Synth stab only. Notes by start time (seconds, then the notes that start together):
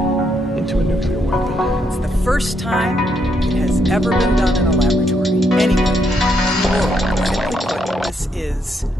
0.19 F#3 C#4 F#4
1.32 F#3 B3 F#4 B4
1.59 F#3 B3 F#4 B4
2.72 F#3 B3 F#4 B4
2.98 F#3 B3 F#4 B4
4.12 F#3 B3 F#4 B4
5.51 F#3 B3 F#4 B4
5.77 F#3 B3 F#4 B4
6.21 F#3 B3 F#4 B4
6.38 F#3 B3 F#4 B4
6.91 F#3 C#4 F#4
7.17 F#3 C#4 F#4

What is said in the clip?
into a nuclear weapon. It's the first time it has ever been done in a laboratory, anywhere in the world. Simply put, this is